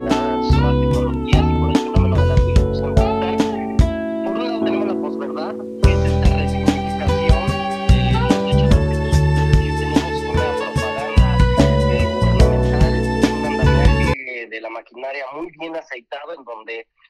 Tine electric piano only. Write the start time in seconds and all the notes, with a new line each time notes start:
Already playing: B3 C#4 D#4 F#4 A4
1.32 B3 C#4 D#4 F#4 A4
2.56 A3 C#4 E4 F#4 A4
2.96 A3 C#4 E4 F#4 A4
4.61 A3 C#4 E4 F#4 B4
5.83 G3 C#4 E4 G4 B4
8.29 G3 C#4 E4 G4 B4
8.69 A3 D4 E4 F#4 C#5
11.57 A3 D4 E4 F#4 C#5
12.39 A3 C#4 D#4 F#4 B4